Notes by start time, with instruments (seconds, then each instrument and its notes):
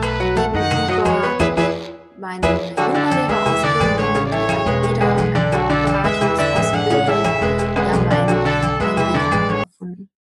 Already playing: upright bass B1, grand piano A3 A4 A5
0.02 trumpet section B4, high bongo, high conga, high timbale, long guiro, claves, maracas
0.20 grand piano F#3 F#4 F#5, high conga, maracas
0.37 grand piano A3 A4 A5, trumpet section F#5, high bongo, high conga, high timbale, short guiro, maracas
0.53 upright bass F#2, grand piano D#3 D#4 D#5, trumpet section F#5, high bongo, high conga, short guiro, maracas
0.71 high bongo, high conga, low conga, high timbale, long guiro, claves, maracas
0.88 grand piano F#3 F#4 F#5, trumpet section D#5, high bongo, high conga, high timbale, maracas
1.05 upright bass E2, trumpet section C#5, high bongo, low bongo, high conga, high timbale, short guiro, claves, maracas
1.23 grand piano B3 B4 B5, high bongo, short guiro, maracas
1.39 upright bass E2, grand piano E4 G#4 B4, trumpet section G#4 B4 E5, low bongo, high conga, high timbale, long guiro, claves, maracas
1.56 upright bass E2, grand piano E4 G#4 B4, trumpet section G#4 B4 E5, low bongo, high conga, high timbale, long guiro, claves, maracas
2.42 upright bass E2, grand piano E4 G#4 B4, trumpet section G#4 B4 E5, low bongo, high conga, high timbale, long guiro, claves, maracas
2.77 trombone section D3, grand piano F#3 F#4 A4, trumpet section F#4, cowbell, high conga, low agogo, long guiro, claves, maracas
2.94 grand piano D3 D4 D5, trumpet section A4, cowbell, high conga, low agogo, maracas
3.11 cowbell, high conga, low agogo, short guiro, maracas
3.28 upright bass E2, grand piano G#3 G#4 B4, trumpet section E5, cowbell, short guiro, maracas
3.46 trombone section E3, cowbell, high conga, low conga, low agogo, long guiro, claves, maracas
3.63 grand piano D3 D4 D5, trumpet section D5, high conga, low conga, maracas
3.80 upright bass A1, grand piano G#3 G#4 B4, cowbell, high conga, low agogo, short guiro, claves, maracas
3.97 trombone section D3, trumpet section C#5, cowbell, low agogo, short guiro, maracas
4.14 grand piano C#3 C#4 C#5, cowbell, long guiro, maracas
4.25 trumpet section D5
4.32 grand piano E3 E4 A4, trumpet section C#5, high conga, low agogo, maracas
4.49 trombone section C#3, cowbell, high conga, low agogo, short guiro, claves, maracas
4.66 upright bass E1, grand piano G#3 G#4 B4, cowbell, high conga, short guiro, maracas
4.83 cowbell, high conga, low agogo, long guiro, maracas
5.00 trombone section D3, grand piano G#3 G#4 B4, high conga, low agogo, claves, maracas
5.17 upright bass B1, cowbell, high conga, short guiro, maracas
5.35 grand piano D3 D4 D5, cowbell, high conga, low agogo, short guiro, maracas
5.52 trombone section D3, grand piano F#3 F#4 A4, trumpet section F#4, cowbell, high conga, low agogo, long guiro, claves, maracas
5.69 grand piano D3 D4 D5, trumpet section A4, cowbell, high conga, low agogo, maracas
5.87 trumpet section A4, cowbell, high conga, low agogo, short guiro, maracas
6.04 upright bass E2, grand piano G#3 G#4 B4, trumpet section E5, cowbell, short guiro, maracas
6.21 trombone section E3, cowbell, high conga, low conga, low agogo, long guiro, claves, maracas
6.38 grand piano D3 D4 D5, trumpet section E5, high conga, maracas
6.55 upright bass A1, grand piano G#3 G#4 B4, cowbell, high conga, low timbale, low agogo, short guiro, claves, maracas
6.72 trombone section D3, trumpet section F#5, cowbell, high conga, low agogo, short guiro, maracas
6.90 grand piano C#3 C#4 C#5, cowbell, high timbale, long guiro, maracas
7.07 grand piano E3 E4 A4, trumpet section E5, high conga, high timbale, low agogo, maracas
7.24 trombone section C#3, cowbell, high conga, low agogo, short guiro, claves, maracas
7.41 upright bass E1, grand piano G#3 G#4 B4, cowbell, high conga, low timbale, short guiro, maracas
7.59 cowbell, high conga, low agogo, long guiro, maracas
7.76 trombone section D3, grand piano G#3 G#4 B4, high conga, low timbale, low agogo, claves, maracas
7.93 upright bass B1, cowbell, high conga, low timbale, short guiro, maracas
8.10 grand piano D3 D4 D5, cowbell, high conga, low timbale, low agogo, short guiro, maracas
8.28 trombone section D3, grand piano F#3 F#4 A4, trumpet section F#4, cowbell, high conga, low agogo, long guiro, claves, maracas
8.45 grand piano D3 D4 D5, trumpet section A4, cowbell, high conga, low agogo, maracas
8.62 cowbell, high conga, low agogo, short guiro, maracas
8.80 upright bass E2, grand piano G#3 G#4 B4, trumpet section E5, cowbell, short guiro, maracas
8.97 trombone section E3, trumpet section E5, cowbell, high conga, low conga, low agogo, long guiro, claves, maracas
9.14 grand piano D3 D4 D5, trumpet section D5, high conga, low conga, maracas
9.31 upright bass A1, grand piano G#3 G#4 B4, cowbell, high conga, low agogo, short guiro, claves, maracas
9.49 trombone section D3, trumpet section C#5, cowbell, low agogo, short guiro, maracas